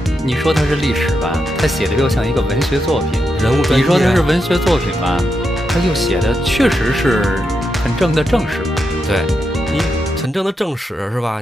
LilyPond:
<<
  \new Staff \with { instrumentName = "Alto saxophone" } { \time 4/4 \key ees \mixolydian \tempo 4 = 117 ees'8 g'4 bes'4 des''8 bes'4 | bes'4. r8 bes'8 g'4 r8 | f'8 aes'4 bes'4 des''8 bes'4 | bes'8 g'4. f'4. r8 |
ees'8 g'4 bes'4 des''4 r8 | }
  \new Staff \with { instrumentName = "Analog polysynth" } { \time 4/4 \key ees \mixolydian <bes ees' g' bes'>8. <bes ees' g' bes'>16 r16 <bes ees' g' bes'>8. <bes ees' g' bes'>8. <bes ees' g' bes'>8 <bes ees' g' bes'>16 r8 | <bes ees' g' bes'>8. <bes ees' g' bes'>16 r16 <bes ees' g' bes'>8. <bes ees' g' bes'>8. <bes ees' g' bes'>8 <bes ees' g' bes'>16 r8 | <bes des' f' bes'>8. <bes des' f' bes'>16 r16 <bes des' f' bes'>8. <bes des' f' bes'>8. <bes des' f' bes'>8 <bes des' f' bes'>16 r8 | <bes des' f' bes'>8. <bes des' f' bes'>16 r16 <bes des' f' bes'>8. <bes des' f' bes'>8. <bes des' f' bes'>8 <bes des' f' bes'>16 r8 |
<bes ees' g' bes'>8. <bes ees' g' bes'>16 r16 <bes ees' g' bes'>8. <bes ees' g' bes'>8. <bes ees' g' bes'>8 <bes ees' g' bes'>16 r8 | }
  \new Staff \with { instrumentName = "Analog synth pad" } { \clef bass \time 4/4 \key ees \mixolydian << { <ees g g'>1~ | <ees g g'>1 | <des f f'>1~ | <des f f'>1 |
<ees g g'>1 | } \\ { bes1~ | bes1~ | bes1~ | bes1~ |
bes1 | } >> }
  \new Staff \with { instrumentName = "Analog synth bass" } { \clef bass \time 4/4 \key ees \mixolydian ees,16 ees,16 ees,16 ees,16 ees,16 ees,16 ees,16 ees,16 des,16 ees,16 ees,16 ees,16 ees,16 ees,16 ees,16 ees,16 | bes,,16 bes,,16 bes,,16 bes,,16 ees,16 ees,16 ees,16 ees,16 ees,16 ees,16 ees,16 ees,16 ees,16 ees,16 ees,16 ees,16 | bes,,16 bes,,16 bes,,16 bes,,16 bes,,16 bes,,16 bes,,16 bes,,16 aes,,16 bes,,16 bes,,16 bes,,16 bes,,16 bes,,16 bes,,16 bes,,16 | f,,16 f,,16 f,,16 f,,16 bes,,16 bes,,16 bes,,16 bes,,16 bes,,16 bes,,16 bes,,16 bes,,16 bes,,16 bes,,16 bes,,16 bes,,16 |
ees,16 ees,16 ees,16 ees,16 ees,16 ees,16 ees,16 ees,16 des,16 ees,16 ees,16 ees,16 ees,16 ees,16 ees,16 ees,16 | }
  \new DrumStaff \with { instrumentName = "Drums" } \drummode { \time 4/4 <hh bd>16 hh16 hh16 hh16 <hc hh bd>16 hh16 hh16 hh16 <hh bd>16 hh16 <hh bd>16 <hc hh>16 <hc hh bd>16 hh16 hh16 hh16 | <hh bd>16 hh16 <hh bd>16 hh16 <hc hh bd>16 hh16 hh16 hh16 <hh bd>16 hh16 hh16 <hc hh>16 <hc hh bd>16 hh16 hh16 hh16 | <hh bd>16 hh16 hh16 hh16 <hc hh bd>16 hh16 hh16 hh16 <hh bd>16 hh16 <hh bd>16 <hc hh>16 <hc hh bd>16 hh16 hh16 hh16 | <hh bd>16 hh16 <hh bd>16 hh16 <hc hh bd>16 hh16 hh16 hh16 <hh bd>16 hh16 hh16 <hc hh>16 <hc hh bd>16 hh16 hh16 hh16 |
<hh bd>16 hh16 hh16 hh16 <hc hh bd>16 hh16 hh16 hh16 <hh bd>16 hh16 <hh bd>16 <hc hh>16 <hc hh bd>16 hh16 hh16 hh16 | }
>>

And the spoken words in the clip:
你说它是历史吧，他写的又像一个文学作品；人物传记、啊。你说它是文学作品吧，他又写的确实是很正的正史。对嗯你陈正的正史是吧？